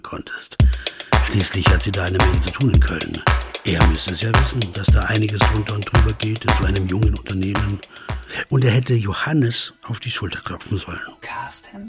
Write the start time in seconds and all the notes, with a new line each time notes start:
0.60 kick, closed hi-hat
0.73 closed hi-hat
0.87 closed hi-hat
1.00 closed hi-hat
1.13 kick, clap, closed hi-hat
1.27 closed hi-hat
1.40 closed hi-hat
1.54 closed hi-hat
1.67 kick, clap, closed hi-hat
1.80 closed hi-hat
1.94 closed hi-hat
2.07 closed hi-hat
2.21 kick, clap, closed hi-hat
2.34 kick, closed hi-hat
2.47 closed hi-hat
2.61 closed hi-hat
2.74 kick, closed hi-hat
2.88 closed hi-hat
3.01 closed hi-hat
3.14 closed hi-hat
3.28 kick, clap, closed hi-hat
3.41 closed hi-hat
3.55 closed hi-hat
3.68 closed hi-hat
3.81 kick, clap, closed hi-hat
3.95 closed hi-hat
4.08 closed hi-hat
4.22 closed hi-hat
4.35 kick, clap, closed hi-hat
4.48 closed hi-hat
4.62 closed hi-hat
4.75 closed hi-hat
4.88 kick, closed hi-hat
5.02 closed hi-hat
5.15 closed hi-hat
5.29 closed hi-hat
5.42 kick, clap, closed hi-hat
5.55 closed hi-hat
5.69 closed hi-hat
5.82 closed hi-hat
5.96 kick, clap, closed hi-hat
6.09 closed hi-hat
6.22 closed hi-hat
6.36 closed hi-hat
6.49 kick, clap, closed hi-hat
6.63 kick, closed hi-hat
6.76 closed hi-hat
6.89 closed hi-hat
7.03 kick, closed hi-hat
7.16 closed hi-hat
7.29 closed hi-hat
7.43 closed hi-hat
7.56 kick, clap, closed hi-hat
7.70 closed hi-hat
7.83 closed hi-hat
7.96 closed hi-hat
8.10 kick, clap, closed hi-hat
8.23 closed hi-hat
8.37 closed hi-hat
8.50 closed hi-hat
8.63 kick, clap, closed hi-hat
8.77 closed hi-hat
8.90 closed hi-hat
9.03 closed hi-hat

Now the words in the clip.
konntest. Schließlich hat sie da eine Menge zu tun in Köln. Er müsste es ja wissen, dass da einiges drunter und drüber geht in so einem jungen Unternehmen. Und er hätte Johannes auf die Schulter klopfen sollen, Carsten?